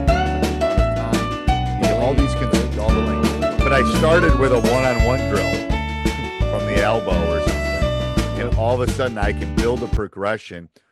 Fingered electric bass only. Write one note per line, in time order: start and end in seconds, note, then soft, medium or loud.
0.08 0.63 D2 loud
0.77 1.33 A1 medium
1.48 1.75 B1 loud
1.83 2.13 A1 medium
2.18 2.48 B1 medium
2.54 2.84 C#2 medium
2.88 3.44 D2 medium
3.59 3.89 C#2 medium
3.94 4.24 B1 medium
4.29 4.84 A1 medium
5.00 5.55 E1 medium
5.70 6.25 D2 medium
6.41 6.96 A1 medium
7.11 7.39 D2 medium
7.47 7.76 C#2 medium
7.82 8.12 B1 medium
8.17 8.47 A1 medium
8.52 9.07 G1 medium
9.22 9.78 D2 medium
9.93 9.97 A1 medium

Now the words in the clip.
You can limit the amount of time The all these cons- right? All the playing lanes lane line, but I right? started with a one-on-one drill from the Yeah. elbow or something, and Yep. all of a sudden I can build a progression